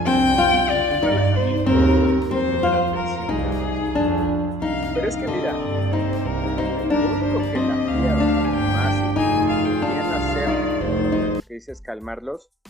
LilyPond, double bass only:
\new Staff \with { instrumentName = "Double bass" } { \clef bass \time 7/8 \key f \dorian \tempo 4 = 92 c,4. g,4 ees,4 | f,4. c,4 f,4 | c,4. g,4 c,4 | g,,4. d,4 g,,4 |
f,,4. c,4 f,,4 | }